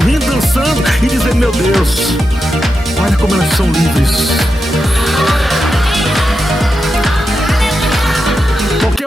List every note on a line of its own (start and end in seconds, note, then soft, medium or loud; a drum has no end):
0.00 0.15 A#4 medium
0.00 0.15 D5 loud
0.10 0.18 A#1 medium
0.10 0.15 D3 medium
0.10 0.18 D3 medium
0.10 0.18 A#3 medium
0.10 0.18 F4 medium
0.10 0.18 A#4 medium
0.10 closed hi-hat medium
0.10 tambourine soft
0.21 0.29 A#1 loud
0.21 0.36 D3 medium
0.21 0.29 A#3 loud
0.21 0.36 A#3 medium
0.21 0.36 F4 medium
0.21 0.36 A#4 medium
0.21 0.39 C5 medium
0.21 0.39 D#5 medium
0.21 open hi-hat loud
0.21 tambourine medium
0.32 0.40 A#1 medium
0.32 0.40 D3 medium
0.32 closed hi-hat medium
0.32 tambourine soft
0.43 0.51 D3 medium
0.43 0.51 A#3 medium
0.43 0.51 F4 medium
0.43 0.51 A#4 medium
0.43 0.70 D5 medium
0.43 0.70 F5 loud
0.43 kick loud
0.43 closed hi-hat medium
0.43 tambourine soft
0.54 0.62 A#1 medium
0.54 0.62 D3 medium
0.54 0.62 A#3 loud
0.54 0.62 A#3 medium
0.54 0.62 F4 medium
0.54 0.62 A#4 medium
0.54 closed hi-hat medium
0.54 tambourine soft
0.65 0.73 A#1 medium
0.65 0.73 D3 medium
0.65 0.80 D3 medium
0.65 0.81 A#3 medium
0.65 0.81 F4 medium
0.65 0.81 A#4 medium
0.65 open hi-hat loud
0.65 tambourine medium
0.76 0.85 A#1 medium
0.76 0.82 D3 medium
0.76 1.12 A#4 medium
0.76 1.12 D5 medium
0.76 1.12 D5 loud
0.76 closed hi-hat medium
0.76 tambourine soft
0.87 0.95 A#3 loud
0.87 kick loud
0.87 clap loud
0.87 closed hi-hat medium
0.87 tambourine soft
0.98 1.07 A#1 medium
0.98 1.06 D3 medium
0.98 1.06 A#3 medium
0.98 1.06 F4 medium
0.98 1.06 A#4 medium
0.98 closed hi-hat medium
0.98 tambourine soft
1.09 1.18 A#1 loud
1.09 1.15 D3 medium
1.09 1.25 D3 medium
1.09 1.25 A#3 medium
1.09 1.25 F4 medium
1.09 1.25 A#4 medium
1.09 open hi-hat loud
1.09 tambourine medium
1.20 1.29 A#1 medium
1.20 1.28 A#3 loud
1.20 1.38 C5 medium
1.20 1.38 D#5 medium
1.20 closed hi-hat medium
1.20 tambourine soft
1.31 1.39 D3 medium
1.31 kick loud
1.31 closed hi-hat medium
1.31 tambourine soft
1.42 1.51 A#1 medium
1.42 1.48 D3 medium
1.42 1.60 G#4 medium
1.42 1.60 C5 medium
1.42 closed hi-hat medium
1.42 tambourine soft
1.53 1.62 A#1 loud
1.53 1.69 D3 medium
1.53 1.59 A#3 loud
1.53 1.69 A#3 medium
1.53 1.69 F4 medium
1.53 1.69 A#4 medium
1.53 open hi-hat loud
1.53 tambourine medium
1.64 1.73 A#1 medium
1.64 1.70 D4 medium
1.64 1.91 D4 medium
1.64 1.91 A#4 loud
1.64 closed hi-hat medium
1.64 tambourine soft
1.75 1.81 C4 medium
1.75 kick loud
1.75 clap loud
1.75 closed hi-hat medium
1.75 tambourine soft
1.86 1.95 A#1 medium
1.86 1.94 D3 medium
1.86 1.90 F3 loud
1.86 1.94 A#3 medium
1.86 1.94 F4 medium
1.86 1.94 A#4 medium
1.86 closed hi-hat medium
1.86 tambourine soft
1.97 2.06 A#1 loud
1.97 2.13 D3 medium
1.97 2.03 A#3 medium
1.97 2.13 A#3 medium
1.97 2.15 D4 medium
1.97 2.13 F4 medium
1.97 2.15 A#4 medium
1.97 2.13 A#4 medium
1.97 open hi-hat loud
1.97 tambourine medium
2.08 2.17 A#1 medium
2.08 2.12 F3 medium
2.08 closed hi-hat medium
2.08 tambourine soft
2.19 2.25 D#3 medium
2.19 2.27 D#3 medium
2.19 2.27 A#3 medium
2.19 2.27 G4 medium
2.19 2.27 A#4 medium
2.19 2.46 D#5 medium
2.19 2.46 G5 loud
2.19 kick loud
2.19 closed hi-hat medium
2.19 tambourine soft
2.30 2.39 D#2 medium
2.30 2.38 D#3 medium
2.30 2.39 A#3 loud
2.30 2.38 A#3 medium
2.30 2.38 G4 medium
2.30 2.38 A#4 medium
2.30 closed hi-hat medium
2.30 tambourine soft
2.41 2.50 D#2 medium
2.41 2.50 D#3 medium
2.41 2.57 D#3 medium
2.41 2.57 A#3 medium
2.41 2.57 G4 medium
2.41 2.57 A#4 medium
2.41 open hi-hat loud
2.41 tambourine medium
2.52 2.61 D#2 medium
2.52 2.58 D#3 medium
2.52 2.89 D5 medium
2.52 2.89 F5 loud
2.52 2.89 F5 medium
2.52 closed hi-hat medium
2.52 tambourine soft
2.64 2.72 A#3 loud
2.64 kick loud
2.64 clap loud
2.64 closed hi-hat medium
2.64 tambourine soft
2.75 2.83 D#2 medium
2.75 2.82 D#3 medium
2.75 2.83 D#3 medium
2.75 2.82 A#3 medium
2.75 2.82 G4 medium
2.75 2.82 A#4 medium
2.75 closed hi-hat soft
2.75 tambourine soft
2.86 2.94 D#2 loud
2.86 2.91 D#3 medium
2.86 3.01 D#3 medium
2.86 3.01 A#3 medium
2.86 3.01 G4 loud
2.86 3.01 A#4 loud
2.86 open hi-hat loud
2.86 tambourine medium
2.97 3.05 D#2 medium
2.97 3.05 A#3 loud
2.97 3.15 D5 medium
2.97 3.15 F5 medium
2.97 closed hi-hat medium
2.97 tambourine soft
3.08 3.16 D#3 medium
3.08 kick loud
3.08 closed hi-hat medium
3.08 tambourine soft
3.19 3.27 D#2 medium
3.19 3.24 D#3 medium
3.19 3.37 A#4 medium
3.19 3.37 D5 medium
3.19 closed hi-hat soft
3.19 tambourine soft
3.30 3.38 D#2 loud
3.30 3.45 D#3 medium
3.30 3.38 A#3 loud
3.30 3.45 A#3 medium
3.30 3.45 G4 medium
3.30 3.45 A#4 medium
3.30 open hi-hat loud
3.30 tambourine medium
3.41 3.49 D#2 medium
3.41 3.49 D#3 medium
3.41 3.68 D#5 medium
3.41 3.68 G5 loud
3.41 closed hi-hat medium
3.41 tambourine soft
3.52 3.57 D#3 medium
3.52 kick loud
3.52 clap loud
3.52 closed hi-hat medium
3.52 tambourine soft
3.63 3.71 D#2 medium
3.63 3.71 D#3 medium
3.63 3.71 A#3 medium
3.63 3.71 A#3 loud
3.63 3.71 G4 medium
3.63 3.71 A#4 medium
3.63 closed hi-hat medium
3.63 tambourine soft
3.74 3.82 D#2 loud
3.74 3.89 D#3 medium
3.74 3.82 D#3 medium
3.74 3.89 A#3 medium
3.74 3.89 G4 medium
3.74 3.89 A#4 medium
3.74 3.92 F5 medium
3.74 3.92 G#5 medium
3.74 open hi-hat loud
3.74 tambourine medium
3.85 3.93 D#2 medium
3.85 3.90 D#3 medium
3.85 closed hi-hat medium
3.85 tambourine soft
3.96 4.04 D#3 medium
3.96 4.04 A#3 medium
3.96 4.04 A#3 loud
3.96 4.23 G4 medium
3.96 4.04 G4 medium
3.96 4.04 C5 medium
3.96 4.23 D#5 loud
3.96 kick loud
3.96 closed hi-hat medium
3.96 tambourine soft
4.07 4.15 D#2 medium
4.07 4.15 D#3 medium
4.07 4.15 A#3 medium
4.07 4.15 G4 medium
4.07 4.15 C5 medium
4.07 closed hi-hat medium
4.07 tambourine soft
4.18 4.26 D#2 loud
4.18 4.23 D#3 medium
4.18 4.33 D#3 medium
4.18 4.33 A#3 medium
4.18 4.33 G4 medium
4.18 4.33 C5 medium
4.18 open hi-hat loud
4.18 tambourine medium
4.29 4.37 D#2 medium
4.29 4.37 A#3 loud
4.29 4.65 A#4 medium
4.29 4.65 D5 loud
4.29 closed hi-hat medium
4.29 tambourine soft
4.40 4.48 D#3 medium
4.40 kick loud
4.40 clap loud
4.40 closed hi-hat medium
4.40 tambourine soft
4.51 4.60 D#2 medium
4.51 4.59 D#3 medium
4.51 4.57 D#3 medium
4.51 4.59 A#3 medium
4.51 4.59 G4 medium
4.51 4.59 C5 medium
4.51 closed hi-hat medium
4.51 tambourine soft
4.62 4.71 D#2 loud
4.62 4.78 D#3 medium
4.62 4.70 A#3 loud
4.62 4.78 A#3 loud
4.62 4.78 G4 medium
4.62 4.78 C5 medium
4.62 open hi-hat loud
4.62 tambourine medium
4.73 4.82 D#2 loud
4.73 4.81 D#3 medium
4.73 4.91 A#4 medium
4.73 4.91 D5 medium
4.73 closed hi-hat medium
4.73 tambourine soft
4.84 4.90 D#3 medium
4.84 kick loud
4.84 closed hi-hat medium
4.84 tambourine soft
4.95 5.04 D#2 medium
4.95 5.04 A#3 loud
4.95 5.13 G4 medium
4.95 5.13 A#4 medium
4.95 closed hi-hat medium
4.95 tambourine soft
5.06 5.15 D#2 loud
5.06 5.22 D#3 medium
5.06 5.15 D#3 medium
5.06 5.22 A#3 medium
5.06 5.22 G4 medium
5.06 5.22 C5 medium
5.06 open hi-hat loud
5.06 tambourine medium
5.17 5.26 D#2 medium
5.17 5.23 D#3 medium
5.17 5.44 G4 medium
5.17 5.44 D#5 loud
5.17 closed hi-hat medium
5.17 tambourine soft
5.28 5.37 A#3 loud
5.28 kick loud
5.28 clap loud
5.28 closed hi-hat loud
5.28 tambourine soft
5.39 5.48 D#2 medium
5.39 5.47 D#3 medium
5.39 5.48 D#3 medium
5.39 5.47 A#3 medium
5.39 5.47 G4 medium
5.39 5.47 C5 medium
5.39 closed hi-hat medium
5.39 tambourine soft
5.50 5.59 D#2 loud
5.50 5.66 D#3 medium
5.50 5.56 D#3 medium
5.50 5.66 A#3 medium
5.50 5.66 G4 loud
5.50 5.66 C5 medium
5.50 5.68 D5 medium
5.50 5.68 F5 medium
5.50 open hi-hat loud
5.50 tambourine medium
5.61 5.70 D#2 medium
5.61 5.70 A#3 loud
5.61 closed hi-hat medium
5.61 tambourine soft
5.72 5.80 D#3 medium
5.72 5.81 D#3 medium
5.72 5.80 B3 medium
5.72 5.80 F4 medium
5.72 5.99 G#4 medium
5.72 5.80 G#4 medium
5.72 5.99 F5 loud
5.72 kick loud
5.72 closed hi-hat medium
5.72 tambourine soft
5.83 5.92 G#1 medium
5.83 5.91 D#3 medium
5.83 5.89 D#3 medium
5.83 5.91 B3 medium
5.83 5.91 F4 medium
5.83 5.91 G#4 medium
5.83 closed hi-hat medium
5.83 tambourine soft
5.94 6.03 G#1 loud
5.94 6.10 D#3 medium
5.94 6.03 G#3 loud
5.94 6.10 B3 medium
5.94 6.10 F4 medium
5.94 6.10 G#4 medium
5.94 open hi-hat loud
5.94 tambourine medium
6.05 6.14 G#1 medium
6.05 6.14 D#3 medium
6.05 6.42 B4 medium
6.05 6.42 D#5 medium
6.05 6.42 D#5 loud
6.05 closed hi-hat medium
6.05 tambourine soft
6.17 kick loud
6.17 clap loud
6.17 closed hi-hat medium
6.17 tambourine soft
6.28 6.36 G#1 medium
6.28 6.35 D#3 medium
6.28 6.36 G#3 loud
6.28 6.35 B3 medium
6.28 6.35 F4 medium
6.28 6.35 G#4 medium
6.28 closed hi-hat medium
6.28 tambourine soft
6.39 6.47 G#1 loud
6.39 6.54 D#3 medium
6.39 6.47 D#3 medium
6.39 6.54 B3 loud
6.39 6.54 F4 medium
6.39 6.54 G#4 loud
6.39 open hi-hat loud
6.39 tambourine medium
6.50 6.58 G#1 medium
6.50 6.55 D#3 medium
6.50 6.68 B4 medium
6.50 6.68 D#5 medium
6.50 closed hi-hat medium
6.50 tambourine soft
6.61 6.69 G#3 loud
6.61 kick loud
6.61 closed hi-hat medium
6.61 tambourine soft
6.72 6.80 G#1 medium
6.72 6.80 D#3 medium
6.72 6.90 G#4 medium
6.72 6.90 B4 medium
6.72 closed hi-hat medium
6.72 tambourine soft
6.83 6.91 G#1 loud
6.83 6.98 D#3 medium
6.83 6.88 D#3 medium
6.83 6.98 B3 medium
6.83 6.98 F4 medium
6.83 6.98 G#4 medium
6.83 open hi-hat loud
6.83 tambourine medium
6.94 7.02 G#1 medium
6.94 7.02 G#3 loud
6.94 7.21 G#4 medium
6.94 7.21 F5 medium
6.94 7.21 F5 loud
6.94 closed hi-hat medium
6.94 tambourine soft
7.05 7.13 D#3 medium
7.05 kick loud
7.05 clap loud
7.05 closed hi-hat loud
7.05 tambourine soft
7.16 7.24 G#1 medium
7.16 7.23 D#3 medium
7.16 7.21 D#3 medium
7.16 7.23 B3 medium
7.16 7.23 F4 medium
7.16 7.23 G#4 medium
7.16 closed hi-hat medium
7.16 tambourine soft
7.27 7.35 G#1 loud
7.27 7.42 D#3 medium
7.27 7.35 G#3 loud
7.27 7.42 B3 medium
7.27 7.42 F4 medium
7.27 7.42 G#4 medium
7.27 7.45 D#5 medium
7.27 7.45 G5 medium
7.27 open hi-hat loud
7.27 tambourine medium
7.38 7.46 G#1 loud
7.38 7.46 D#3 medium
7.38 closed hi-hat medium
7.38 tambourine soft
7.49 7.54 D#3 medium
7.49 7.57 D#3 medium
7.49 7.57 B3 medium
7.49 7.57 F4 medium
7.49 7.57 G#4 medium
7.49 7.76 B4 medium
7.49 7.76 D#5 loud
7.49 kick loud
7.49 closed hi-hat loud
7.49 tambourine soft
7.60 7.68 G#1 medium
7.60 7.68 D#3 medium
7.60 7.68 G#3 loud
7.60 7.68 B3 medium
7.60 7.68 F4 medium
7.60 7.68 G#4 medium
7.60 closed hi-hat medium
7.60 tambourine soft
7.71 7.79 G#1 loud
7.71 7.86 D#3 medium
7.71 7.79 D#3 medium
7.71 7.86 B3 medium
7.71 7.86 F4 medium
7.71 7.86 G#4 medium
7.71 open hi-hat loud
7.71 tambourine medium
7.82 7.90 G#1 loud
7.82 7.87 D#3 medium
7.82 8.18 B4 medium
7.82 8.18 D#5 loud
7.82 8.18 D#5 medium
7.82 closed hi-hat medium
7.82 tambourine soft
7.93 8.01 G#3 loud
7.93 kick loud
7.93 clap loud
7.93 closed hi-hat loud
7.93 tambourine soft
8.04 8.12 G#1 medium
8.04 8.12 D#3 medium
8.04 8.12 B3 medium
8.04 8.12 F4 medium
8.04 8.12 G#4 medium
8.04 closed hi-hat medium
8.04 tambourine soft
8.15 8.24 G#1 loud
8.15 8.30 D#3 medium
8.15 8.21 D#3 medium
8.15 8.30 B3 medium
8.15 8.30 F4 loud
8.15 8.30 G#4 medium
8.15 open hi-hat loud
8.15 tambourine medium
8.26 8.35 G#1 medium
8.26 8.34 G#3 loud
8.26 8.44 B4 medium
8.26 8.44 D5 medium
8.26 closed hi-hat medium
8.26 tambourine soft
8.37 8.45 D#3 medium
8.37 kick loud
8.37 closed hi-hat loud
8.37 tambourine soft
8.48 8.57 G#1 medium
8.48 8.54 D#3 medium
8.48 8.66 G4 medium
8.48 8.66 A#4 medium
8.48 closed hi-hat medium
8.48 tambourine soft
8.59 8.68 G#1 loud
8.59 8.75 D#3 medium
8.59 8.67 G#3 loud
8.59 8.75 B3 medium
8.59 8.75 F4 medium
8.59 8.75 G#4 medium
8.59 open hi-hat loud
8.59 tambourine medium
8.70 8.79 G#1 medium
8.70 8.78 D#3 medium
8.70 8.96 F4 medium
8.70 8.96 G#4 loud
8.70 closed hi-hat medium
8.70 tambourine soft
8.81 kick loud
8.81 clap loud
8.81 closed hi-hat loud
8.81 tambourine soft
8.92 8.96 G#1 medium
8.92 8.96 D#3 medium
8.92 8.96 G#3 loud
8.92 8.96 B3 medium
8.92 8.96 F4 medium
8.92 closed hi-hat medium
8.92 tambourine soft